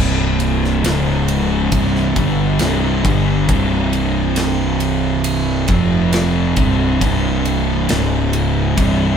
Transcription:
Already playing: C1 C2 G2
0.00 C3
0.40 ride
0.64 snare
0.84 C#1 C#2 G#2 C#3, snare, ride
1.28 ride
1.72 C1 C2 G2 C3, kick, ride
1.95 snare
2.16 G1 G2 D3 G3, kick, ride
2.59 C1 C2 G2 C3, snare, ride
3.05 G1 G2 D3 G3, kick, ride
3.48 C1 C2 G2 C3, kick, ride
3.93 ride
4.36 snare, ride
4.80 ride
5.24 ride
5.68 F1 F2 C3 F3, kick, ride
6.13 snare, ride
6.56 C1 C2 G2 C3, kick, ride
7.01 C1 C2 G2 C3, kick, ride
7.45 ride
7.89 C#1 C#2 G#2 C#3, snare, ride
8.33 ride
8.77 C1 C2 G2 C3, kick, ride

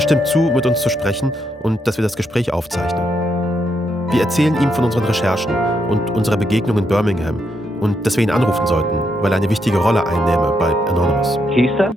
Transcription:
Already playing: D2 A3 C4 F4 A4 D5
2.71 F2 A4 D5 F5 A5
2.96 A3
3.21 C4
3.43 B3
3.66 C4
3.88 A3
4.08 A4 B4 E5 G5 B5
4.34 A3
4.54 E4 A4 D5 F5 A5
4.79 A3
5.00 C4 G4 C5 E5 G5
5.27 A3
5.47 A#1 F4 A#4 D5 F5
5.70 A3
5.96 D4
6.19 C4
6.44 D4
6.66 A3
6.90 E4
7.14 A3
7.38 D4
7.64 A3
7.89 D4
8.13 A3
8.33 G#1 C5 F5 G#5 C6
8.60 G#3
8.83 C4
9.05 A#3
9.26 C4
9.47 G#3
9.65 G4 D5 D6
9.70 G5 A#5
9.91 G#3
10.13 D#4 C5 F5 G#5 C6
10.37 G#3
10.60 C4 A#4 D#5 G5 A#5
10.81 G#3
11.02 C#2 G#4 C#5 F5 G#5
11.25 G#3
11.47 C4
11.69 A#3

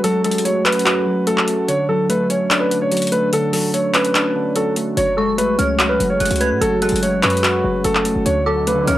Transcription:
Already playing: F#3 G#3 A3 C#4 F#4
0.04 F#3 A4, closed hi-hat
0.24 G#3 A4, closed hi-hat, open hi-hat
0.31 closed hi-hat
0.38 closed hi-hat
0.45 A3 C#5, closed hi-hat
0.65 C#4 B4, clap, closed hi-hat
0.72 closed hi-hat
0.79 closed hi-hat
0.85 F#4, clap, closed hi-hat
1.07 F#3
1.27 A3 A4, closed hi-hat
1.38 clap
1.48 A3, closed hi-hat
1.68 D3 C#5, closed hi-hat
1.89 F#3 A4
2.09 A3 B4, closed hi-hat
2.30 C#4 C#5, closed hi-hat
2.50 D4, clap, closed hi-hat
2.60 B4
2.71 D3, closed hi-hat
2.82 C#5
2.92 F#3, closed hi-hat
2.97 closed hi-hat
3.02 closed hi-hat
3.07 closed hi-hat
3.12 A3 B4, closed hi-hat
3.33 D3 A4, closed hi-hat
3.52 F#3 A4, open hi-hat
3.74 A3 C#5, closed hi-hat
3.94 C#4 B4, clap, closed hi-hat
4.05 closed hi-hat
4.15 D4, clap, closed hi-hat
4.35 D3
4.56 F#3 A4, closed hi-hat
4.76 A3, closed hi-hat
4.97 F#1 F#3 C#5, closed hi-hat
5.17 G#3 A4 C#6
5.38 A1 A3 B4, closed hi-hat
5.58 C#2 C#4 C#5 F6, closed hi-hat
5.79 F#4, clap, closed hi-hat
5.89 B4
5.99 F#1 F#3, closed hi-hat
6.10 C#5
6.20 F#1 G#3 F#6, closed hi-hat
6.26 closed hi-hat
6.31 C#2, closed hi-hat
6.36 closed hi-hat
6.40 A3 B4 G#6, closed hi-hat
6.51 A2
6.61 F#1 F#3 A4, closed hi-hat
6.82 G#3 A4 F#6, closed hi-hat, open hi-hat
6.89 F#1, closed hi-hat
6.96 closed hi-hat
7.02 A3 C#5, closed hi-hat
7.23 F#2 C#4 B4 C#6, clap, closed hi-hat
7.30 closed hi-hat
7.37 closed hi-hat
7.43 F#4, clap, closed hi-hat
7.64 F#1 F#3
7.84 F#1 A3 A4, closed hi-hat
7.95 clap
8.05 F1 A3, closed hi-hat
8.16 F#1
8.26 D2 D3 C#5, closed hi-hat, riser
8.46 F#3 A4 D6
8.67 A3 B4, closed hi-hat
8.87 D2 C#4 C#5 F6, closed hi-hat

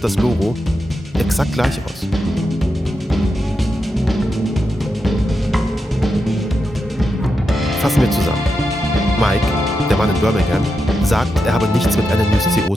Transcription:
0.07 G2, closed hi-hat
0.18 kick, snare, high conga
0.30 E2, closed hi-hat
0.41 E3, closed hi-hat, muted conga
0.55 closed hi-hat
0.66 E2, kick, closed hi-hat, muted conga
0.80 closed hi-hat
0.90 closed hi-hat, low conga
1.05 closed hi-hat
1.14 E2, kick, snare, high conga
1.29 kick, closed hi-hat, high conga
1.39 D2, open hi-hat
1.53 closed hi-hat
1.64 E2, kick, closed hi-hat, muted conga
1.78 closed hi-hat
1.88 closed hi-hat
2.01 G2, closed hi-hat
2.12 kick, snare, high conga
2.25 E2, snare, closed hi-hat
2.37 E3, closed hi-hat, muted conga
2.50 closed hi-hat
2.61 E2, kick, closed hi-hat, muted conga
2.75 closed hi-hat
2.85 closed hi-hat, low conga
3.00 closed hi-hat
3.10 E2, kick, snare, high conga
3.23 kick, closed hi-hat, high conga
3.34 G1, open hi-hat
3.48 closed hi-hat
3.59 A1, kick, closed hi-hat, muted conga
3.73 closed hi-hat
3.83 closed hi-hat, muted conga
3.96 C2, closed hi-hat
4.07 kick, snare, high conga
4.20 A1, closed hi-hat
4.32 A2, closed hi-hat, muted conga
4.46 closed hi-hat
4.56 A1, kick, closed hi-hat, muted conga
4.70 closed hi-hat
4.80 closed hi-hat, low conga
4.95 closed hi-hat
5.05 A1, kick, snare, high conga
5.18 kick, closed hi-hat, high conga
5.29 G1, open hi-hat
5.42 closed hi-hat
5.53 A1, kick, closed hi-hat, muted conga
5.67 closed hi-hat
5.77 closed hi-hat
5.91 C2, closed hi-hat
6.02 kick, snare, high conga
6.15 A1, closed hi-hat
6.26 A2, open hi-hat, muted conga
6.40 closed hi-hat
6.51 A1, kick, closed hi-hat, muted conga
6.65 closed hi-hat
6.75 closed hi-hat, low conga
6.90 closed hi-hat
6.99 A1, kick, snare, high conga
7.13 high conga
7.23 C2, mid tom
7.38 floor tom
7.48 D2 F3 A3 C4 D4 F4 A4 C5 F5 A5 D6, kick, crash, cowbell, muted conga
7.62 closed hi-hat
7.73 closed hi-hat
7.86 D3, closed hi-hat
7.96 D2, kick, snare, cowbell, high conga
8.10 snare, closed hi-hat
8.21 D2, closed hi-hat, muted conga
8.35 closed hi-hat
8.46 muted fingered electric bass stroke, kick, closed hi-hat, cowbell, muted conga
8.59 D3, closed hi-hat
8.70 closed hi-hat
8.83 D2, closed hi-hat
8.94 kick, snare, cowbell, high conga
9.08 kick, closed hi-hat, high conga
9.18 C2, open hi-hat
9.32 closed hi-hat
9.41 D2 F3 A3 C4 D4 G#4 G5, kick, closed hi-hat, cowbell, muted conga
9.51 A4
9.56 closed hi-hat
9.66 closed hi-hat, muted conga
9.80 D3, closed hi-hat
9.90 D2, kick, snare, cowbell, high conga
10.03 snare, closed hi-hat
10.15 D2, closed hi-hat, muted conga
10.29 closed hi-hat
10.39 muted fingered electric bass stroke, kick, closed hi-hat, cowbell, muted conga
10.53 D3, closed hi-hat
10.63 closed hi-hat, low conga
10.78 D2, closed hi-hat
10.88 kick, snare, cowbell, high conga
11.01 kick, closed hi-hat, high conga
11.12 E2, open hi-hat
11.25 closed hi-hat
11.35 F2 F3 A3 C4 E4 A4 C5 A5 E6, kick, closed hi-hat, cowbell, muted conga
11.50 closed hi-hat
11.60 closed hi-hat, muted conga
11.74 F3, closed hi-hat
11.84 F2, kick, snare, cowbell, high conga
11.98 snare, closed hi-hat
12.09 F2, closed hi-hat, muted conga
12.23 closed hi-hat
12.32 muted fingered electric bass stroke, kick, closed hi-hat, cowbell, muted conga
12.46 F3, closed hi-hat
12.57 closed hi-hat

